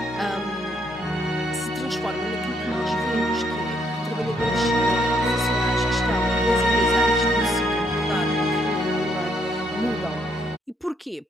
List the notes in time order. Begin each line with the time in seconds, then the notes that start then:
Already playing: B1 B2 F#3 A#3 C#4 D#4 F#4 A#4 G#5 A#5 A#6
0.14 D#3 G#3 D#4 G#4 G#5 G#6
0.84 D#3
0.88 F#3
0.93 D#4
0.98 F#4 F#5 F#6
1.02 D#2 F#3 D#4 F#4
1.44 F#4
1.85 D#3 F#3 F#4 D#5 F#5 F#6
2.28 G#3
2.69 F#3 A#3 D#4 F#4 A#4 D#5 A#5 A#6
3.13 F#3
3.55 D#3 D#4 F#4 F#5
3.98 G#3
4.21 B2
4.25 F#3
4.30 D#4
4.34 F#4
4.38 B1 B2 F#3 A#3 D#4 F#4 A#4 F#5 A#5 A#6
4.81 F#3
5.22 B3 F#4 B4 D#5 B5 B6
6.08 F#3 A#3 D#4 F#4 A#4 F#5 A#5 A#6
6.53 D#4
6.98 D#3
7.41 G#3 G#4 G#5 G#6
7.69 D#3
7.74 F#3
7.78 D#4
7.83 G#3 F#4 F#5 G#6
7.87 D#2 F#3 D#4 G#4 G#5
8.78 F#3 F#4 F#5 F#6
9.71 F#3 G#3 D#4 F#4